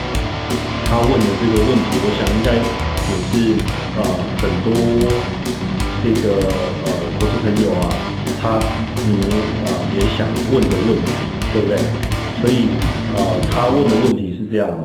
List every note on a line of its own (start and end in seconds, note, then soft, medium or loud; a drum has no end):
0.00 0.10 B0 medium
0.00 0.13 B1 loud
0.00 0.14 F#2 medium
0.00 0.14 B2 loud
0.14 0.27 D1 loud
0.14 0.31 D2 loud
0.14 0.32 A2 loud
0.14 0.32 D3 loud
0.14 kick loud
0.14 crash medium
0.32 0.45 D1 medium
0.32 0.49 D2 medium
0.32 0.49 A2 loud
0.32 0.50 D3 loud
0.50 0.63 D1 loud
0.50 0.66 D2 medium
0.50 0.67 A2 medium
0.50 0.68 D3 medium
0.50 snare loud
0.50 crash medium
0.68 0.81 D1 loud
0.68 0.84 D2 medium
0.68 0.85 A2 medium
0.68 0.86 D3 loud
0.85 0.99 D1 medium
0.85 1.01 D2 loud
0.85 1.02 A2 loud
0.85 1.02 D3 loud
0.85 kick loud
0.85 crash medium
1.03 1.16 D1 loud
1.03 1.19 D2 medium
1.03 1.20 A2 loud
1.03 1.20 D3 loud
1.03 kick medium
1.20 1.34 D1 medium
1.20 1.38 D2 medium
1.20 1.38 A2 medium
1.20 1.38 D3 loud
1.20 snare loud
1.20 crash medium
1.39 1.51 D1 medium
1.39 1.55 D2 medium
1.39 1.55 A2 medium
1.39 1.55 D3 loud
1.56 1.69 B0 loud
1.56 1.72 B1 loud
1.56 1.73 F#2 loud
1.56 1.73 B2 loud
1.56 kick loud
1.56 crash medium
1.73 1.86 B0 medium
1.73 1.89 B1 medium
1.73 1.90 F#2 medium
1.73 1.90 B2 loud
1.73 snare soft
1.91 2.04 B0 loud
1.91 2.07 B1 medium
1.91 2.08 F#2 medium
1.91 2.08 B2 loud
1.91 snare loud
1.91 crash medium
2.08 2.22 B0 medium
2.08 2.24 B1 medium
2.08 2.24 F#2 medium
2.08 2.25 B2 loud
2.25 2.39 B0 medium
2.25 2.42 B1 medium
2.25 2.42 F#2 loud
2.25 2.43 B2 loud
2.25 kick loud
2.25 crash medium
2.43 2.57 B0 loud
2.43 2.59 B1 medium
2.43 2.60 F#2 medium
2.43 2.60 B2 medium
2.43 kick medium
2.61 2.75 B0 medium
2.61 2.77 B1 medium
2.61 2.77 F#2 medium
2.61 2.78 B2 loud
2.61 snare medium
2.78 2.98 B0 medium
2.78 2.94 B1 medium
2.78 2.94 F#2 medium
2.78 2.95 B2 medium
2.78 floor tom loud
2.95 3.10 B0 loud
2.95 3.12 B1 medium
2.95 3.13 F#2 medium
2.95 3.13 B2 medium
2.95 kick loud
2.95 crash loud
2.95 crash medium
3.14 3.28 B0 medium
3.14 3.23 B1 medium
3.14 3.22 F#2 medium
3.23 3.31 B1 medium
3.23 3.31 F#2 medium
3.32 3.45 B0 medium
3.32 3.48 B1 medium
3.32 3.48 F#2 medium
3.32 snare loud
3.32 crash medium
3.49 3.63 B0 medium
3.49 3.58 B1 medium
3.49 3.58 F#2 medium
3.59 3.67 B1 medium
3.59 3.68 F#2 medium
3.59 kick medium
3.68 3.81 B0 medium
3.68 3.84 B1 medium
3.68 3.85 F#2 loud
3.68 3.85 B2 medium
3.68 kick medium
3.68 crash medium
3.86 3.99 B0 medium
3.86 3.95 B1 medium
3.86 3.94 F#2 medium
3.96 4.02 B1 medium
3.96 4.03 F#2 medium
4.04 4.16 B0 medium
4.04 4.19 B1 medium
4.04 4.19 F#2 medium
4.04 snare loud
4.04 crash medium
4.21 4.34 B0 medium
4.21 4.30 B1 medium
4.21 4.29 F#2 medium
4.30 4.39 B1 medium
4.30 4.38 F#2 medium
4.36 4.52 B0 loud
4.36 4.53 B1 loud
4.36 4.52 F#2 loud
4.36 kick medium
4.36 crash medium
4.41 4.56 B1 medium
4.41 4.56 F#2 loud
4.41 4.56 B2 medium
4.56 4.69 F#1 medium
4.56 4.65 B1 medium
4.56 4.64 F#2 medium
4.65 4.73 B1 medium
4.65 4.73 F#2 medium
4.74 4.86 B0 loud
4.74 4.90 B1 medium
4.74 4.89 F#2 medium
4.74 snare loud
4.74 crash medium
4.90 5.04 B0 medium
4.90 4.98 B1 medium
4.90 4.98 F#2 medium
5.00 5.07 B1 medium
5.00 5.07 F#2 medium
5.00 kick medium
5.08 5.23 B0 medium
5.08 5.25 B1 medium
5.08 5.24 F#2 loud
5.08 5.25 B2 loud
5.08 kick medium
5.08 crash medium
5.25 5.39 B0 medium
5.25 5.33 B1 medium
5.25 5.33 F#2 medium
5.35 5.42 B1 medium
5.35 5.43 F#2 medium
5.43 5.57 B0 medium
5.43 5.59 B1 medium
5.43 5.60 F#2 medium
5.43 snare loud
5.43 crash medium
5.61 5.74 B0 medium
5.61 5.69 B1 medium
5.61 5.69 F#2 medium
5.70 5.79 B1 medium
5.70 5.79 F#2 medium
5.79 5.93 G1 loud
5.79 5.96 G2 medium
5.79 5.96 D3 loud
5.79 5.96 G3 medium
5.79 kick loud
5.79 crash medium
5.96 6.09 G1 medium
5.96 6.06 G2 medium
5.96 6.06 D3 medium
6.07 6.14 G2 medium
6.07 6.15 D3 medium
6.14 6.27 G1 loud
6.14 6.31 G2 medium
6.14 6.31 D3 medium
6.14 snare loud
6.14 crash medium
6.32 6.45 G1 medium
6.32 6.41 G2 medium
6.32 6.40 D3 medium
6.42 6.50 G2 medium
6.42 6.50 D3 medium
6.42 kick medium
6.50 6.63 G1 medium
6.50 6.67 G2 medium
6.50 6.66 D3 medium
6.50 6.67 G3 loud
6.50 kick loud
6.50 crash medium
6.67 6.80 G1 medium
6.67 6.76 G2 medium
6.67 6.75 D3 medium
6.76 6.85 G2 medium
6.76 6.85 D3 medium
6.84 6.97 G1 medium
6.84 7.01 G2 medium
6.84 7.01 D3 loud
6.84 snare loud
6.84 crash medium
7.03 7.15 G1 medium
7.03 7.12 G2 medium
7.03 7.12 D3 medium
7.13 7.19 G2 medium
7.13 7.20 D3 medium
7.21 7.33 G1 medium
7.21 7.37 G2 medium
7.21 7.37 D3 medium
7.21 7.37 G3 medium
7.21 kick loud
7.21 crash medium
7.38 7.51 D2 medium
7.38 7.46 G2 medium
7.38 7.45 D3 medium
7.47 7.54 G2 medium
7.47 7.55 D3 medium
7.55 7.68 G1 medium
7.55 7.71 G2 medium
7.55 7.71 D3 medium
7.55 snare loud
7.55 crash medium
7.73 7.86 G1 medium
7.73 7.81 G2 medium
7.73 7.80 D3 medium
7.81 7.89 G2 medium
7.81 7.89 D3 medium
7.81 kick medium
7.90 8.04 G1 medium
7.90 8.07 G2 medium
7.90 8.06 D3 medium
7.90 8.07 G3 loud
7.90 kick medium
7.90 crash medium
8.08 8.21 G1 medium
8.08 8.17 G2 medium
8.08 8.16 D3 medium
8.17 8.24 G2 medium
8.17 8.25 D3 medium
8.25 8.38 G1 medium
8.25 8.41 G2 medium
8.25 8.41 D3 medium
8.25 snare loud
8.25 crash medium
8.43 8.56 G1 medium
8.43 8.51 G2 medium
8.43 8.51 D3 medium
8.52 8.60 G2 medium
8.52 8.60 D3 medium
8.60 8.74 D1 medium
8.60 8.77 D2 medium
8.60 8.77 A2 loud
8.60 8.77 D3 loud
8.60 kick loud
8.60 crash medium
8.78 8.91 D1 medium
8.78 8.87 D2 medium
8.78 8.87 A2 medium
8.88 8.95 D2 medium
8.88 8.96 A2 medium
8.96 9.09 D1 medium
8.96 9.12 D2 medium
8.96 9.12 A2 medium
8.96 snare loud
8.96 crash medium
9.13 9.26 D1 medium
9.13 9.21 D2 medium
9.13 9.21 A2 medium
9.22 9.29 D2 medium
9.22 9.30 A2 medium
9.22 kick medium
9.31 9.44 D1 medium
9.31 9.47 D2 medium
9.31 9.47 A2 loud
9.31 9.48 D3 loud
9.31 kick medium
9.31 crash medium
9.47 9.61 D1 medium
9.47 9.57 D2 medium
9.47 9.56 A2 medium
9.58 9.64 D2 medium
9.58 9.65 A2 medium
9.65 9.78 D1 medium
9.65 9.81 D2 medium
9.65 9.81 A2 medium
9.65 snare loud
9.65 crash medium
9.83 9.96 D1 medium
9.83 9.91 D2 medium
9.83 9.91 A2 medium
9.92 9.99 D2 medium
9.92 9.99 A2 medium
10.00 10.14 D1 loud
10.00 10.17 D2 medium
10.00 10.17 A2 medium
10.00 10.17 D3 loud
10.00 kick loud
10.00 crash medium
10.18 10.31 A1 medium
10.18 10.27 D2 medium
10.18 10.27 A2 medium
10.28 10.34 D2 medium
10.28 10.34 A2 medium
10.35 10.49 D1 medium
10.35 10.51 D2 medium
10.35 10.51 A2 medium
10.35 snare loud
10.35 crash medium
10.53 10.66 D1 medium
10.53 10.60 D2 medium
10.53 10.59 A2 medium
10.61 10.69 D2 medium
10.61 10.69 A2 medium
10.61 kick medium
10.70 10.84 A1 medium
10.70 10.86 A2 medium
10.70 10.86 E3 loud
10.70 10.87 A3 loud
10.70 kick medium
10.70 crash medium
10.87 11.02 B0 medium
10.87 10.96 A2 medium
10.87 10.96 E3 medium
10.97 11.04 A2 medium
10.97 11.05 E3 medium
11.05 11.19 C1 medium
11.05 11.22 C2 loud
11.05 11.22 G2 loud
11.05 11.22 C3 loud
11.05 snare loud
11.05 crash medium
11.23 11.37 C1 medium
11.23 11.30 C2 medium
11.23 11.30 G2 medium
11.31 11.40 C2 medium
11.31 11.40 G2 medium
11.40 11.55 D1 loud
11.40 11.56 D2 medium
11.40 11.56 A2 loud
11.40 11.57 D3 loud
11.40 kick loud
11.40 crash medium
11.57 11.72 D1 medium
11.57 11.66 D2 medium
11.57 11.65 A2 medium
11.66 11.74 D2 medium
11.66 11.74 A2 medium
11.75 11.89 D1 medium
11.75 11.91 D2 medium
11.75 11.92 A2 medium
11.75 snare loud
11.75 crash medium
11.93 12.07 D1 loud
11.93 12.02 D2 medium
11.93 12.01 A2 medium
12.02 12.10 D2 medium
12.02 12.10 A2 medium
12.02 kick medium
12.11 12.25 D1 medium
12.11 12.27 D2 medium
12.11 12.27 A2 loud
12.11 12.28 D3 loud
12.11 kick loud
12.11 crash medium
12.29 12.41 D1 loud
12.29 12.37 D2 medium
12.29 12.37 A2 medium
12.38 12.45 D2 medium
12.38 12.45 A2 medium
12.45 12.58 D1 medium
12.45 12.62 D2 medium
12.45 12.62 A2 medium
12.45 snare loud
12.45 crash medium
12.64 12.76 D1 medium
12.64 12.72 D2 medium
12.64 12.71 A2 medium
12.72 12.80 D2 medium
12.72 12.80 A2 medium
12.81 12.95 D1 loud
12.81 12.97 D2 medium
12.81 12.98 A2 medium
12.81 12.98 D3 medium
12.81 kick loud
12.81 crash medium
13.00 13.12 A1 medium
13.00 13.07 D2 medium
13.00 13.06 A2 medium
13.07 13.14 D2 medium
13.07 13.14 A2 medium
13.15 13.30 D1 medium
13.15 13.31 D2 medium
13.15 13.32 A2 medium
13.15 snare loud
13.15 crash medium
13.33 13.47 B0 medium
13.33 13.41 D2 medium
13.33 13.40 A2 medium
13.41 13.50 D2 medium
13.41 13.51 A2 medium
13.41 kick medium
13.51 13.65 C1 medium
13.51 13.67 C2 medium
13.51 13.68 G2 loud
13.51 13.68 C3 loud
13.51 kick loud
13.51 crash medium
13.70 13.82 F#1 loud
13.70 13.78 C2 medium
13.70 13.77 G2 medium
13.78 13.86 C2 medium
13.78 13.86 G2 medium
13.87 13.99 G1 medium
13.87 14.03 G2 medium
13.87 14.03 D3 loud
13.87 14.03 G3 loud
13.87 snare medium
14.04 14.12 G1 medium
14.04 14.12 G2 medium
14.04 14.12 D3 medium
14.04 snare medium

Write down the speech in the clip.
他问的这个问题，我想应该也是啊很多这个呃投资朋友啊，他。你们啊也想问的问题，对不对？所以啊，他问的问题是这样